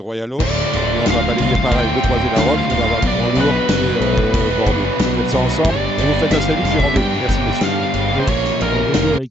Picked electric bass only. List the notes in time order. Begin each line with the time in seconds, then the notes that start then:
0.40 D1
0.75 D1
1.08 D1
1.40 C2
1.71 D2
2.04 D1
2.39 D2
2.72 D1
3.03 B1
3.37 B1
3.69 F#1
4.01 B1
4.34 E1
4.66 F#1
5.00 B1
5.33 B1
5.65 G1
5.98 G1
6.31 G1
6.63 F1
6.96 G2
7.28 G1
7.61 G2
7.94 G1
8.28 A#1
8.61 A#1
8.95 F1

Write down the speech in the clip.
Royal Oak. Et on va balayer pareil le Croisé la Roche, où on va avoir du Grand Lourd et euh, Bordeaux. Faites ça ensemble et vous faites assez vite, j'ai rendez-vous. Merci, messieurs. Oui, tu as rendez-vous avec